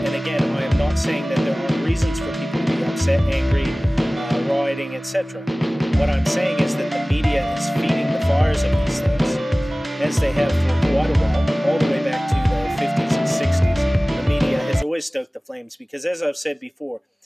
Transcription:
0.00 0.73 C3 medium
0.00 0.73 G3 medium
0.00 0.73 E4 medium
0.00 5.94 E4 medium
0.00 0.73 D5 medium
0.00 5.95 E5 medium
0.06 0.17 E4 medium
0.06 ride medium
0.25 0.56 D5 medium
0.25 ride soft
0.39 snare loud
0.39 ride medium
0.58 0.70 E4 medium
0.58 snare soft
0.69 1.01 D2 medium
0.69 2.30 D3 medium
0.69 2.32 F3 medium
0.69 2.31 A3 medium
0.69 0.82 D4 medium
0.69 kick loud
0.69 ride medium
0.75 2.33 E5 loud
0.90 ride soft
1.04 1.15 E4 medium
1.04 snare medium
1.04 ride medium
1.24 1.54 D5 medium
1.36 snare loud
1.36 ride medium
1.56 1.68 F4 medium
1.69 1.80 D4 medium
1.69 snare loud
1.69 ride medium
1.88 kick medium
2.02 2.13 E4 medium
2.02 kick loud
2.02 ride medium
2.21 2.52 D5 medium
2.33 3.28 D3 medium
2.33 3.30 F3 medium
2.33 3.29 A3 medium
2.33 ride medium
2.38 3.31 E5 medium
2.53 2.66 F4 medium
2.53 snare medium
2.67 2.78 D4 medium
2.67 snare loud
2.67 ride medium
2.86 snare soft
2.99 3.30 F2 loud
2.99 3.11 E4 medium
2.99 ride medium
3.19 3.32 D5 medium
3.19 kick medium
3.31 3.62 C2 medium
3.31 4.62 C3 medium
3.31 4.63 G3 medium
3.31 4.64 E4 medium
3.31 ride medium
3.37 4.65 D5 medium
3.51 3.64 E4 medium
3.51 kick medium
3.65 3.76 D4 medium
3.65 snare soft
3.65 ride medium
3.84 kick medium
3.97 4.08 E4 medium
3.97 snare loud
3.97 ride medium
4.17 4.48 D5 medium
4.30 snare loud
4.30 ride medium
4.50 4.62 E4 medium
5.47 snare medium
5.61 snare medium
5.80 snare medium
5.91 6.23 D2 medium
5.91 7.52 D3 medium
5.91 7.53 A3 medium
5.91 14.82 D4 medium
5.91 6.04 D4 medium
5.91 kick loud
5.91 ride medium
5.95 7.54 F3 medium
5.95 7.55 F5 loud
6.13 ride soft
6.26 6.37 E4 medium
6.26 6.87 D5 loud
6.26 snare medium
6.26 ride medium
6.45 6.76 D5 medium
6.59 snare loud
6.59 ride medium
6.78 6.90 F4 medium
6.91 7.02 D4 medium
6.91 7.01 F5 medium
6.91 ride medium
7.10 kick medium
7.24 7.35 E4 medium
7.24 7.89 F5 loud
7.24 kick loud
7.24 ride medium
7.43 7.73 D5 medium
7.54 8.50 D3 medium
7.54 8.51 A3 medium
7.54 ride medium
7.58 8.52 F3 medium
7.58 8.53 D5 medium
7.75 7.87 F4 medium
7.75 snare medium
7.89 8.00 D4 medium
7.89 8.55 E5 loud
7.89 snare loud
7.89 ride medium
8.09 snare soft
8.21 8.52 F2 loud
8.21 8.32 E4 medium
8.21 ride medium
8.41 8.54 D5 medium
8.41 kick loud
8.52 8.84 C2 medium
8.52 10.31 C3 medium
8.52 10.32 G3 medium
8.52 10.33 E4 medium
8.52 9.16 D5 loud
8.52 ride medium
8.58 10.34 D5 medium
8.73 8.86 E4 medium
8.73 kick medium
8.87 8.98 D4 medium
8.87 snare soft
8.87 ride medium
9.06 kick loud
9.19 9.30 E4 medium
9.19 10.79 C5 medium
9.19 snare loud
9.19 ride medium
9.39 9.69 D5 medium
9.52 kick medium
9.52 ride medium
9.71 9.83 E4 medium
9.85 9.96 D4 medium
9.85 ride medium
10.04 snare soft
10.17 10.28 E4 medium
10.17 kick loud
10.17 ride medium
10.34 11.11 C3 medium
10.34 11.12 G3 medium
10.34 11.13 E4 medium
10.34 10.67 D5 medium
10.34 snare medium
10.40 11.14 D5 medium
10.49 10.80 E2 loud
10.49 ride medium
10.69 10.81 E4 medium
10.69 ride soft
10.82 11.12 A#1 medium
10.82 10.93 D4 medium
10.82 snare loud
10.82 ride medium
11.02 snare soft
11.12 11.45 D2 medium
11.12 12.73 D3 loud
11.12 12.75 F3 medium
11.12 12.74 A3 medium
11.12 11.26 E4 medium
11.12 kick loud
11.12 ride medium
11.18 12.76 E5 loud
11.34 11.65 D5 medium
11.34 ride soft
11.47 12.09 D5 loud
11.47 snare medium
11.47 ride medium
11.67 11.79 F4 medium
11.80 11.91 D4 medium
11.80 snare loud
11.80 ride medium
12.13 12.24 E4 medium
12.13 12.78 G5 loud
12.13 ride medium
12.32 12.63 D5 medium
12.32 kick loud
12.45 kick loud
12.45 ride medium
12.65 12.77 F4 medium
12.75 13.71 D3 medium
12.75 13.72 A3 medium
12.75 12.89 D4 medium
12.75 13.11 F5 loud
12.75 ride medium
12.80 13.73 F3 medium
12.80 13.74 D5 medium
12.97 snare medium
13.10 13.21 E4 medium
13.10 13.72 E5 loud
13.10 snare loud
13.10 ride medium
13.30 13.61 D5 medium
13.30 snare soft
13.43 13.73 F2 loud
13.43 ride medium
13.62 13.75 F4 medium
13.62 kick medium
13.73 14.82 C3 medium
13.73 14.82 G3 medium
13.73 13.87 D4 medium
13.73 ride medium
13.77 14.06 C2 medium
13.77 14.82 E4 medium
13.77 14.38 D5 loud
13.77 14.82 D5 medium
13.95 kick medium
14.08 14.19 E4 medium
14.08 snare soft
14.08 ride medium
14.27 14.58 D5 medium
14.27 kick loud
14.41 14.75 C5 medium
14.41 snare loud
14.41 ride loud
14.60 14.72 E4 medium
14.73 14.82 D4 medium
14.73 14.82 E5 medium
14.73 kick medium
14.73 ride medium

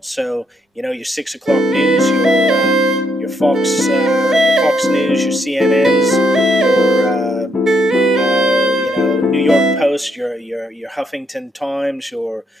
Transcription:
1.47 1.70 G3 medium
1.47 1.70 C4 medium
1.47 1.71 D4 medium
1.47 1.71 E4 medium
1.47 1.75 A4 medium
1.47 1.71 B4 medium
1.73 1.96 G3 medium
1.73 1.97 C4 medium
1.73 1.97 D4 medium
1.73 1.97 E4 medium
1.73 2.00 B4 medium
1.73 1.97 B4 medium
1.98 2.21 G3 medium
1.98 2.22 C4 medium
1.98 2.21 D4 medium
1.98 2.22 E4 medium
1.98 2.26 C5 medium
1.98 2.22 C5 medium
2.24 2.58 G3 medium
2.24 2.59 C4 medium
2.24 2.59 D4 medium
2.24 2.59 E4 medium
2.24 2.59 B4 medium
2.24 2.51 E5 loud
2.50 3.02 C5 medium
2.63 3.30 G3 medium
2.63 3.30 C4 medium
2.63 3.30 D4 medium
2.63 3.30 E4 medium
2.63 3.31 C5 medium
3.40 3.74 G3 medium
3.40 3.74 C4 medium
3.40 3.74 D4 medium
3.40 3.74 E4 medium
3.40 3.75 B4 medium
3.54 3.83 A4 medium
3.78 4.69 G3 medium
3.78 4.69 C4 medium
3.78 4.69 D4 medium
3.78 4.69 E4 medium
3.78 4.69 B4 medium
3.78 4.09 B4 medium
4.07 4.34 C5 medium
4.33 4.59 E5 loud
4.58 5.09 C5 medium
4.83 5.06 G3 medium
4.83 5.06 C4 medium
4.83 5.06 D4 medium
4.83 5.06 E4 medium
4.83 5.06 B4 medium
5.08 5.35 G3 medium
5.08 5.35 C4 medium
5.08 5.35 D4 medium
5.08 5.35 E4 medium
5.08 5.36 C5 medium
5.60 5.83 G3 medium
5.60 5.83 C4 medium
5.60 5.83 E4 medium
5.60 5.83 F4 medium
5.60 5.84 A4 medium
5.60 5.83 A4 medium
5.85 6.09 G3 medium
5.85 6.08 C4 medium
5.85 6.09 E4 medium
5.85 6.09 F4 medium
5.85 6.09 A4 medium
5.85 6.11 B4 medium
6.10 6.34 G3 medium
6.10 6.35 C4 medium
6.10 6.35 E4 medium
6.10 6.35 F4 medium
6.10 6.35 G4 loud
6.10 6.37 C5 medium
6.35 6.71 G3 medium
6.35 6.71 C4 medium
6.35 6.72 E4 medium
6.35 6.72 F4 medium
6.35 6.72 A4 medium
6.35 6.64 E5 loud
6.62 7.15 C5 medium
6.76 7.43 G3 medium
6.76 7.43 C4 medium
6.76 7.43 E4 medium
6.76 7.43 F4 medium
6.76 7.43 A4 medium
7.54 7.87 G3 medium
7.54 7.87 C4 medium
7.54 7.88 E4 medium
7.54 7.88 F4 medium
7.54 7.88 A4 medium
7.66 7.92 A4 medium
7.91 8.82 G3 medium
7.91 8.82 C4 medium
7.91 8.83 E4 medium
7.91 8.83 F4 medium
7.91 8.83 G4 medium
7.91 8.18 B4 medium
8.16 9.21 C5 loud
8.96 9.19 G3 medium
8.96 9.19 C4 medium
8.96 9.19 E4 medium
8.96 9.19 F4 medium
8.96 9.19 A4 medium
9.22 9.47 G3 medium
9.22 9.47 C4 medium
9.22 9.47 E4 medium
9.22 9.48 F4 medium
9.22 9.48 A4 loud
9.48 9.72 G3 medium
9.48 9.72 C4 medium
9.48 9.72 D4 medium
9.48 9.72 E4 medium
9.48 9.72 B4 medium
9.48 9.72 E5 medium

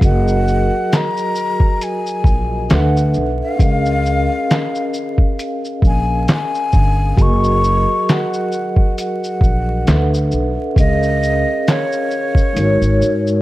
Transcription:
0.00 0.68 F#1 medium
0.00 2.64 F#3 medium
0.00 2.65 F#4 medium
0.00 2.66 G#4 medium
0.00 2.67 A#4 medium
0.00 kick medium
0.00 closed hi-hat medium
0.00 shaker medium
0.04 2.68 D#5 medium
0.04 0.96 F#5 medium
0.28 shaker soft
0.48 shaker soft
0.93 1.85 A#5 loud
0.93 snare loud
0.93 clap medium
0.93 closed hi-hat medium
0.93 shaker medium
1.17 shaker soft
1.35 shaker medium
1.60 kick medium
1.81 2.74 G#5 medium
1.81 closed hi-hat medium
1.81 shaker medium
2.07 shaker soft
2.24 2.67 A#1 medium
2.24 kick medium
2.24 shaker soft
2.69 3.13 D2 medium
2.69 3.59 D4 medium
2.69 3.59 A4 medium
2.69 3.60 B4 medium
2.69 3.60 E5 medium
2.69 3.61 F#5 medium
2.69 3.12 F#5 medium
2.69 snare loud
2.69 clap medium
2.69 closed hi-hat medium
2.69 shaker medium
2.97 shaker soft
3.14 3.39 B1 medium
3.14 shaker soft
3.43 5.16 F5 loud
3.56 4.26 C#2 medium
3.56 7.12 C#4 medium
3.56 7.13 G#4 medium
3.56 7.14 A#4 medium
3.56 kick loud
3.56 closed hi-hat medium
3.56 shaker medium
3.61 7.14 D#5 medium
3.61 7.15 F5 medium
3.86 shaker soft
4.06 shaker soft
4.51 snare loud
4.51 clap medium
4.51 closed hi-hat medium
4.51 shaker medium
4.75 shaker soft
4.94 shaker medium
5.18 kick medium
5.39 closed hi-hat medium
5.39 shaker medium
5.65 shaker soft
5.82 6.25 A#1 medium
5.82 kick medium
5.82 shaker soft
5.87 6.27 G#5 medium
6.28 snare loud
6.28 clap medium
6.28 closed hi-hat medium
6.28 shaker medium
6.33 7.23 G#5 medium
6.55 shaker soft
6.72 7.16 G1 medium
6.72 kick medium
6.72 shaker soft
7.15 7.84 F#1 medium
7.15 9.81 F#3 medium
7.15 9.82 F#4 medium
7.15 9.82 G#4 medium
7.15 kick loud
7.15 closed hi-hat medium
7.15 shaker medium
7.20 9.83 A#4 medium
7.20 9.84 D#5 medium
7.20 8.12 C#6 loud
7.44 shaker soft
7.64 shaker medium
8.09 8.98 F#5 medium
8.09 snare loud
8.09 clap medium
8.09 closed hi-hat medium
8.09 shaker medium
8.34 shaker soft
8.52 shaker soft
8.76 kick medium
8.98 10.29 F#5 medium
8.98 closed hi-hat medium
8.98 shaker medium
9.24 shaker soft
9.41 9.84 A#1 medium
9.41 kick medium
9.41 shaker soft
9.86 10.29 D2 medium
9.86 10.75 D4 medium
9.86 10.76 A4 medium
9.86 10.76 B4 medium
9.86 10.77 E5 medium
9.86 10.77 F#5 medium
9.86 snare loud
9.86 clap medium
9.86 closed hi-hat medium
9.86 shaker medium
10.14 shaker soft
10.31 10.56 B1 medium
10.31 shaker soft
10.74 11.43 C#2 medium
10.74 12.51 C#4 medium
10.74 12.51 G#4 medium
10.74 12.52 A#4 medium
10.74 kick loud
10.74 closed hi-hat medium
10.74 shaker medium
10.79 11.71 D#5 loud
10.79 12.53 D#5 medium
10.79 12.54 F5 medium
11.03 shaker soft
11.23 shaker medium
11.68 13.41 C#5 loud
11.68 snare loud
11.68 clap medium
11.68 closed hi-hat medium
11.68 shaker medium
11.92 shaker soft
12.11 shaker soft
12.35 kick medium
12.35 shaker soft
12.52 12.79 G#1 loud
12.52 13.41 G#3 medium
12.52 13.41 D#4 medium
12.52 13.41 F#4 medium
12.57 13.41 A#4 medium
12.57 13.41 C#5 medium
12.57 closed hi-hat medium
12.57 shaker medium
12.81 12.99 G#1 medium
12.81 shaker soft
13.01 13.41 G#2 medium
13.01 shaker soft
13.27 shaker soft

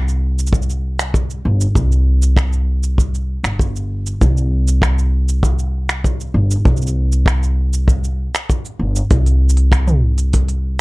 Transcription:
0.00 1.36 C2 medium
0.08 cabasa soft
0.39 cabasa medium
0.47 cabasa medium
0.53 kick medium
0.53 cabasa soft
0.62 cabasa soft
0.70 cabasa soft
0.99 finger snap medium
0.99 cabasa medium
1.14 kick medium
1.14 cabasa soft
1.31 cabasa soft
1.45 1.65 G1 medium
1.61 cabasa medium
1.75 3.36 C2 medium
1.75 kick medium
1.75 cabasa soft
1.92 cabasa soft
2.22 cabasa medium
2.37 finger snap medium
2.37 kick loud
2.37 cabasa soft
2.53 cabasa soft
2.83 cabasa medium
2.98 kick medium
2.98 cabasa medium
3.15 cabasa soft
3.44 4.12 G1 medium
3.44 finger snap medium
3.44 cabasa medium
3.59 kick medium
3.59 cabasa medium
3.76 cabasa soft
4.07 cabasa medium
4.21 6.27 C2 medium
4.21 kick loud
4.21 cabasa soft
4.37 cabasa soft
4.68 cabasa medium
4.82 finger snap medium
4.82 kick loud
4.82 cabasa soft
4.99 cabasa soft
5.29 cabasa medium
5.43 kick medium
5.43 cabasa soft
5.59 cabasa soft
5.89 finger snap medium
5.89 cabasa medium
6.04 kick medium
6.04 cabasa medium
6.20 cabasa soft
6.34 6.55 G1 medium
6.51 cabasa medium
6.65 8.25 C2 medium
6.65 kick loud
6.65 cabasa soft
6.77 cabasa soft
6.82 cabasa soft
6.87 cabasa soft
7.12 cabasa medium
7.26 finger snap medium
7.26 kick loud
7.26 cabasa medium
7.43 cabasa soft
7.74 cabasa medium
7.88 kick medium
7.88 cabasa soft
8.04 cabasa soft
8.35 finger snap medium
8.35 cabasa medium
8.50 kick medium
8.50 cabasa medium
8.65 cabasa soft
8.79 9.00 G1 medium
8.96 cabasa medium
9.11 10.80 C2 medium
9.11 kick loud
9.11 open hi-hat medium
9.11 cabasa soft
9.26 open hi-hat soft
9.26 cabasa soft
9.49 cabasa medium
9.57 open hi-hat soft
9.72 finger snap medium
9.72 kick loud
9.72 open hi-hat medium
9.72 cabasa medium
9.87 mid tom medium
9.87 cabasa soft
10.18 open hi-hat soft
10.18 cabasa medium
10.33 kick medium
10.33 open hi-hat medium
10.33 cabasa soft
10.49 open hi-hat soft
10.49 cabasa soft

